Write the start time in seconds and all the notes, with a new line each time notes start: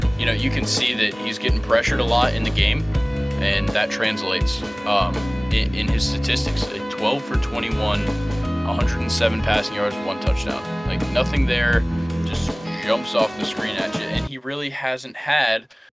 0.01 G#1 G#3 B3 D#4 B4, kick, ride
0.39 ride
0.60 G#2, snare
0.74 B4, snare, ride
1.11 G#3 B3 D#4 B4, ride
1.32 ride
1.49 G#4, kick, ride
1.69 ride
1.85 B1 G#3 B3 D#4 C#5, ride
2.07 snare
2.21 G#1 G#3 B3 D#4 G#4 C#5, snare, ride
2.43 snare
2.59 kick, ride
2.80 ride
2.94 C#2 G#3 B3 C#4 E4 B4, kick, ride
3.16 ride
3.31 ride
3.53 G#1 C#5
3.67 B4, snare, ride
4.04 G#3 C#4 E4 B4, ride
4.41 E4, kick, ride
4.62 B4, snare
4.77 G#3 C#4 E4 B4, ride
5.00 B1
5.14 C#4 B4, snare, ride
5.51 kick, ride
5.88 C#2 G#3 C#4 E4 B4, kick, ride
6.24 ride
6.46 G#1, snare
6.61 B4, snare, ride
6.80 B4
6.97 G#3 C#4 E4 B4, ride
7.19 ride
7.34 E4 G#4, kick, ride
7.55 ride
7.71 C#2 G#3 C#4 E4 B4, ride
7.92 G#1 B4, snare
8.07 C#4, snare, ride
8.30 snare
8.43 E2 D#5, ride
8.80 E2 G#3 D#4 E4 G#4 B4, kick, ride
9.01 ride
9.17 ride
9.39 E1 G#4
9.54 B4, snare, ride
9.91 G#3 E4 G#4 B4 D#5, ride
10.27 E4, kick, ride
10.48 G#4, snare
10.64 E3 G#3 B4 D#5, ride
10.85 B1
11.00 D#4 G#4, snare, ride
11.36 kick, ride
11.73 E2 E3 G#3 D#4 B4, kick, ride
12.10 ride
12.31 E1, snare
12.47 B4, snare, ride
12.67 G#4
12.82 G#3 E4 B4 D#5, ride
13.04 ride
13.19 E4 F#4, snare, ride
13.40 snare, ride
13.57 G#3 E4 C#5 D#5, snare, ride
13.77 D#4, snare, ride
13.93 E3 G#3 D#4 C#5 D#5, snare, ride
14.15 B1, snare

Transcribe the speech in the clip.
You know, you can see that he's getting pressured a lot in the game, and that translates um in, in his statistics. 12 for 21, 107 passing yards, one touchdown. Like nothing there just jumps off the screen at you, and he really hasn't had